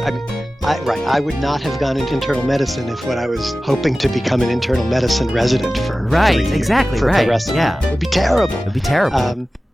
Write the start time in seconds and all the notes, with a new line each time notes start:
Already playing: A#1 F3 G#3 C#4 F4 A#4
0.27 F3 G#3 C#4 F4 A#4 C#5
0.61 F2 F3 G#3 C#4 F4 A#4 C5
0.86 A#4
0.96 F3 G#3 C#4 F4 A#4
1.09 G#4
1.29 C2 C3 F3 A#3 F4 G4
1.64 C3 F3 A#3 F4 G4 C5
1.98 G1 C3 F3 A#3 F4 G4 A#4
2.21 C5
2.33 C3 F3 A#3 F4 G4
2.56 F4
2.66 F2 F3 C4 D#4 G#4
2.88 G#4
3.01 F3 C4 D#4 G#4 C5
3.28 A#4
3.35 C2 F3 C4 D#4 G#4
3.64 G4
3.69 F3 C4 D#4 F4 G#4
3.95 G#4
4.04 G2 C3 G3 A#3 E4 G4
4.08 G4
4.38 F2 C3 G3 A#3 E4 G4
4.42 A#4
4.72 E2 C3 G3 A#3 E4 G4 C5
5.07 C2 C3 G3 A#3 E4 G4 A#4
5.29 G#4
5.41 G#1 F3 C4 D#4 G#4
5.63 C5
5.75 A#1 F3 C4 D#4 G#4
6.09 C2 F3 C4 D#4 G#4 C#5
6.32 D#5
6.43 G#1 F3 C4 D#4 G#4
6.66 C#5
6.77 G1 D3 F3 B3 D4 G4 B4
7.12 A1 D3 F3 B3 D4 G4 D5
7.46 B1 D3 F3 B3 D4 G4 E5
7.80 D2 D3 F3 B3 D4 G4 D5
8.04 C5
8.15 C2 C3 F3 A#3 F4 G4
8.37 D#5
8.48 G2 C3 F3 A#3 F4 G4
8.83 F2 C3 F3 A#3 F4 G4 F5
9.04 G5
9.17 G#2 C3 F3 A#3 F4 G4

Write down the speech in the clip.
I mean, I, right. I would not have gone into internal medicine if what I was hoping to become an internal medicine resident for Right, three years- exactly, for right, the rest of yeah. it would be terrible. It'd be terrible. Um,